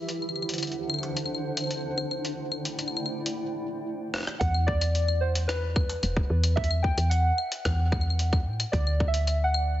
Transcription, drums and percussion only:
0.09 closed hi-hat soft
0.22 claves soft
0.29 claves soft
0.36 claves soft
0.42 claves soft
0.49 closed hi-hat medium
0.54 closed hi-hat soft
0.58 closed hi-hat soft
0.63 closed hi-hat soft
0.63 claves soft
0.67 closed hi-hat soft
0.72 closed hi-hat soft
0.90 claves medium
0.94 claves medium
0.99 claves soft
1.03 closed hi-hat medium
1.17 closed hi-hat soft
1.17 claves soft
1.26 claves soft
1.35 claves soft
1.57 closed hi-hat medium
1.57 claves soft
1.60 claves soft
1.64 claves soft
1.67 closed hi-hat soft
1.67 claves soft
1.71 claves soft
1.74 claves soft
1.77 claves soft
1.81 claves soft
1.98 claves medium
2.11 claves soft
2.25 closed hi-hat soft
2.52 claves soft
2.65 closed hi-hat medium
2.79 closed hi-hat soft
2.79 claves soft
2.88 claves soft
2.97 claves medium
3.06 claves soft
3.26 closed hi-hat medium
4.14 cross-stick medium
4.16 cross-stick medium
4.18 cross-stick soft
4.21 cross-stick soft
4.23 cross-stick soft
4.25 cross-stick soft
4.27 cross-stick medium
4.41 kick loud
4.41 closed hi-hat medium
4.54 claves medium
4.68 kick medium
4.81 closed hi-hat medium
4.81 claves medium
4.95 closed hi-hat medium
5.08 claves medium
5.35 closed hi-hat medium
5.49 cross-stick loud
5.49 closed hi-hat medium
5.49 claves medium
5.76 kick loud
5.76 claves medium
5.89 closed hi-hat medium
6.03 closed hi-hat medium
6.03 claves medium
6.17 kick loud
6.44 closed hi-hat medium
6.44 claves medium
6.57 kick loud
6.64 closed hi-hat medium
6.71 claves medium
6.84 kick medium
6.98 closed hi-hat medium
6.98 claves medium
7.11 closed hi-hat medium
7.38 claves medium
7.52 closed hi-hat medium
7.65 kick medium
7.65 cross-stick loud
7.65 closed hi-hat medium
7.65 claves medium
7.92 kick loud
7.92 claves soft
8.01 claves soft
8.10 claves soft
8.19 closed hi-hat medium
8.33 kick loud
8.33 claves medium
8.60 closed hi-hat medium
8.60 claves medium
8.73 kick loud
8.73 closed hi-hat medium
8.87 claves soft
9.00 kick medium
9.14 closed hi-hat medium
9.27 closed hi-hat medium
9.27 claves soft
9.54 claves medium

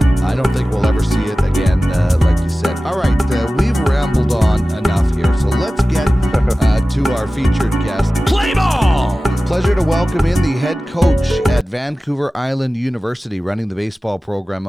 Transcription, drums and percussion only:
0.01 kick loud
0.01 shaker medium
0.17 shaker medium
0.29 shaker soft
0.44 cross-stick loud
0.44 shaker medium
0.56 shaker medium
0.72 shaker soft
0.84 kick medium
0.84 cross-stick medium
0.84 shaker soft
0.99 shaker medium
1.11 shaker medium
1.27 shaker soft
1.39 cross-stick medium
1.39 shaker soft
1.54 shaker medium
1.66 kick medium
1.66 high tom medium
1.66 shaker medium
1.82 mid tom medium
1.82 shaker medium
1.94 mid tom medium
1.94 shaker medium
2.10 floor tom medium
2.10 shaker loud
2.21 kick loud
2.21 shaker medium
2.37 shaker medium
2.49 shaker soft
2.64 cross-stick loud
2.64 shaker medium
2.76 shaker medium
2.92 shaker soft
3.04 kick medium
3.04 shaker soft
3.20 cross-stick medium
3.20 shaker medium
3.31 shaker medium
3.47 shaker soft
3.59 cross-stick medium
3.59 shaker medium
3.75 shaker medium
3.86 kick medium
3.86 cross-stick medium
3.86 shaker medium
4.02 shaker medium
4.14 shaker medium
4.30 shaker loud
4.41 kick loud
4.41 shaker medium
4.57 shaker medium
4.69 shaker soft
4.85 cross-stick loud
4.85 shaker medium
4.97 kick medium
4.97 shaker medium
5.13 shaker soft
5.24 kick medium
5.24 cross-stick medium
5.24 shaker soft
5.40 shaker medium
5.52 shaker medium
5.68 shaker soft
5.79 cross-stick medium
5.79 shaker medium
5.95 shaker medium
6.07 kick medium
6.07 cross-stick medium
6.07 shaker medium
6.23 shaker medium
6.34 kick medium
6.34 cross-stick medium
6.34 shaker medium
6.50 shaker loud
6.62 kick loud
6.62 shaker medium
6.77 shaker medium
6.89 shaker soft
7.05 cross-stick loud
7.05 shaker medium
7.17 shaker medium
7.33 shaker soft
7.45 kick medium
7.45 shaker soft
7.60 cross-stick medium
7.60 shaker medium
7.72 shaker medium
7.88 shaker soft
7.99 cross-stick medium
7.99 shaker soft
8.15 shaker medium
8.27 kick medium
8.27 cross-stick medium
8.27 shaker medium
8.43 shaker medium
8.54 shaker medium
8.71 shaker loud
8.82 kick loud
8.82 shaker medium
8.98 shaker medium
9.10 shaker soft
9.25 cross-stick loud
9.25 shaker medium
9.37 shaker medium
9.53 shaker soft
9.64 kick medium
9.64 cross-stick medium
9.64 shaker soft
9.80 shaker medium
9.92 shaker medium
10.08 shaker soft
10.19 cross-stick medium
10.19 shaker medium
10.35 shaker medium
11.02 kick loud
11.02 shaker medium
11.18 shaker medium
11.30 shaker medium
11.45 kick medium
11.45 cross-stick loud
11.45 shaker medium
11.57 shaker medium

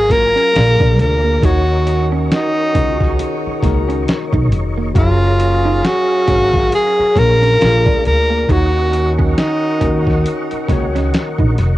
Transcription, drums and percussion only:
0.10 kick medium
0.10 snare soft
0.10 closed hi-hat medium
0.37 closed hi-hat soft
0.56 snare loud
0.56 closed hi-hat medium
0.80 kick loud
0.99 closed hi-hat medium
1.42 kick loud
1.42 closed hi-hat medium
1.87 closed hi-hat medium
2.32 snare loud
2.32 closed hi-hat medium
2.75 kick medium
2.75 closed hi-hat medium
3.01 kick medium
3.01 snare soft
3.19 closed hi-hat medium
3.63 kick medium
3.63 snare soft
3.63 closed hi-hat medium
3.90 closed hi-hat soft
4.08 snare loud
4.08 closed hi-hat medium
4.33 kick medium
4.52 closed hi-hat medium
4.95 kick loud
4.95 closed hi-hat medium
5.40 closed hi-hat medium
5.85 snare loud
5.85 closed hi-hat medium
6.28 kick medium
6.28 closed hi-hat medium
6.54 kick medium
6.54 snare soft
6.72 closed hi-hat medium
7.16 kick medium
7.16 snare soft
7.16 closed hi-hat medium
7.43 closed hi-hat soft
7.61 snare loud
7.61 closed hi-hat medium
7.86 kick loud
8.05 closed hi-hat medium
8.48 kick loud
8.48 closed hi-hat medium
8.93 closed hi-hat medium
9.19 kick medium
9.38 snare loud
9.38 closed hi-hat medium
9.81 kick medium
9.81 closed hi-hat medium
10.07 kick medium
10.07 snare soft
10.26 closed hi-hat medium
10.51 closed hi-hat soft
10.69 kick medium
10.69 snare soft
10.69 closed hi-hat medium
10.96 snare soft
10.96 closed hi-hat soft
11.14 snare loud
11.14 closed hi-hat medium
11.39 kick medium
11.58 snare soft
11.58 closed hi-hat medium

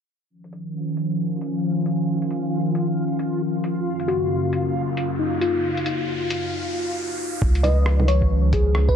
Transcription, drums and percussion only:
0.44 closed hi-hat soft
0.53 closed hi-hat medium
0.97 closed hi-hat medium
1.41 closed hi-hat medium
1.86 closed hi-hat medium
2.22 closed hi-hat soft
2.31 closed hi-hat medium
2.75 closed hi-hat medium
3.19 closed hi-hat medium
3.64 closed hi-hat medium
4.00 closed hi-hat soft
4.08 closed hi-hat medium
4.53 closed hi-hat medium
4.97 closed hi-hat medium
5.41 closed hi-hat medium
5.77 closed hi-hat soft
5.86 closed hi-hat soft
6.30 closed hi-hat medium
7.42 kick loud
7.55 closed hi-hat soft
7.64 closed hi-hat medium
7.64 low bongo medium
7.86 cross-stick loud
8.00 low bongo medium
8.08 closed hi-hat medium
8.22 kick medium
8.53 kick medium
8.53 closed hi-hat medium
8.75 cross-stick loud
8.89 kick loud

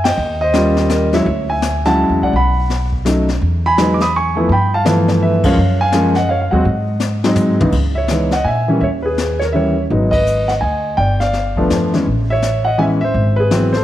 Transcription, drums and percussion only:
0.05 snare medium
0.05 ride medium
0.18 brush sweep soft
0.54 snare medium
0.54 hi-hat pedal medium
0.77 snare soft
0.90 snare medium
0.90 hi-hat pedal medium
1.13 snare soft
1.26 brush sweep soft
1.62 snare medium
1.62 hi-hat pedal medium
1.85 snare soft
2.34 brush sweep soft
2.70 snare soft
2.92 kick medium
3.06 snare medium
3.06 hi-hat pedal medium
3.29 snare soft
3.42 brush sweep soft
3.78 snare medium
3.78 hi-hat pedal medium
4.00 snare soft
4.50 brush sweep soft
4.85 snare medium
4.85 hi-hat pedal medium
5.08 snare soft
5.44 kick medium
5.44 crash medium
5.56 brush sweep soft
5.92 snare medium
5.92 hi-hat pedal medium
6.15 snare soft
6.65 brush sweep soft
7.00 snare medium
7.00 hi-hat pedal medium
7.24 snare medium
7.36 floor tom medium
7.36 hi-hat pedal medium
7.61 floor tom medium
7.72 brush sweep soft
7.72 kick medium
7.72 crash medium
8.08 snare medium
8.08 hi-hat pedal medium
8.31 snare soft
8.81 brush sweep soft
9.18 snare medium
9.18 hi-hat pedal medium
9.41 snare soft
9.90 brush sweep soft
10.12 kick medium
10.12 ride medium
10.26 hi-hat pedal soft
10.49 snare soft
10.98 brush sweep soft
11.21 snare soft
11.33 snare soft
11.56 kick medium
11.70 snare medium
11.70 hi-hat pedal medium
11.94 snare soft
12.07 brush sweep soft
12.42 snare medium
12.42 hi-hat pedal medium
13.14 brush sweep soft
13.51 snare medium
13.51 hi-hat pedal medium
13.74 snare soft

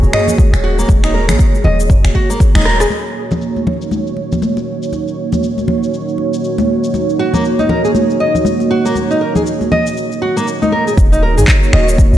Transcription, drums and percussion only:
0.03 shaker soft
0.13 finger snap medium
0.13 mid tom medium
0.13 muted conga soft
0.28 low conga medium
0.28 shaker medium
0.38 kick loud
0.38 high conga medium
0.38 shaker medium
0.54 finger snap medium
0.54 muted conga medium
0.54 shaker soft
0.79 shaker medium
0.88 kick loud
0.88 muted conga medium
0.88 high conga medium
0.88 shaker medium
1.04 finger snap medium
1.04 shaker soft
1.29 finger snap medium
1.29 muted conga soft
1.29 high conga medium
1.29 low conga loud
1.29 shaker medium
1.39 kick loud
1.39 shaker medium
1.54 high conga medium
1.54 shaker soft
1.64 muted conga medium
1.64 low conga loud
1.80 shaker medium
1.90 kick loud
1.90 mid tom medium
1.90 shaker medium
2.05 finger snap medium
2.05 shaker soft
2.15 kick medium
2.15 muted conga soft
2.30 shaker medium
2.40 kick loud
2.40 shaker medium
2.55 finger snap medium
2.55 muted conga medium
2.55 high conga medium
2.55 shaker soft
2.66 cross-stick medium
2.80 cross-stick medium
2.80 shaker medium
2.90 muted conga soft
2.90 high conga medium
2.90 shaker medium
3.06 shaker soft
3.31 muted conga soft
3.31 low conga loud
3.31 shaker medium
3.42 shaker medium
3.56 high conga medium
3.56 shaker soft
3.67 muted conga medium
3.67 low conga loud
3.82 shaker medium
3.91 high conga medium
3.91 shaker medium
4.07 shaker soft
4.17 muted conga soft
4.32 low conga loud
4.32 shaker medium
4.42 high conga medium
4.42 shaker medium
4.57 muted conga medium
4.57 shaker soft
4.83 shaker medium
4.92 muted conga soft
4.92 high conga medium
4.92 shaker medium
5.08 shaker soft
5.32 muted conga soft
5.32 high conga medium
5.32 low conga loud
5.32 shaker medium
5.43 shaker medium
5.58 high conga medium
5.58 shaker soft
5.68 muted conga medium
5.68 low conga loud
5.83 shaker medium
5.94 shaker medium
6.09 shaker soft
6.18 muted conga soft
6.34 shaker medium
6.44 shaker medium
6.58 muted conga medium
6.58 high conga loud
6.58 shaker soft
6.84 shaker medium
6.94 muted conga medium
6.94 high conga medium
6.94 shaker medium
7.09 shaker soft
7.34 muted conga soft
7.34 low conga loud
7.34 shaker medium
7.45 shaker medium
7.59 high conga medium
7.59 shaker soft
7.69 muted conga soft
7.69 low conga loud
7.85 shaker medium
7.95 high conga medium
7.95 shaker medium
8.10 shaker soft
8.20 muted conga soft
8.35 low conga medium
8.35 shaker medium
8.45 high conga loud
8.45 shaker medium
8.60 muted conga soft
8.60 shaker soft
8.86 shaker medium
8.96 muted conga soft
8.96 high conga medium
8.96 shaker medium
9.11 shaker soft
9.35 muted conga soft
9.35 high conga medium
9.35 low conga loud
9.35 shaker medium
9.46 shaker medium
9.61 high conga medium
9.61 shaker soft
9.72 muted conga medium
9.72 low conga loud
9.87 shaker medium
9.97 shaker medium
10.12 shaker soft
10.22 muted conga soft
10.37 shaker medium
10.48 shaker medium
10.62 muted conga soft
10.62 high conga loud
10.62 shaker soft
10.88 shaker medium
10.97 kick loud
10.97 shaker medium
11.13 shaker soft
11.38 mid tom medium
11.38 shaker medium
11.48 kick loud
11.48 clap loud
11.48 shaker medium
11.63 shaker soft
11.73 finger snap loud
11.89 shaker medium
11.98 kick loud
11.98 shaker medium
12.14 shaker soft

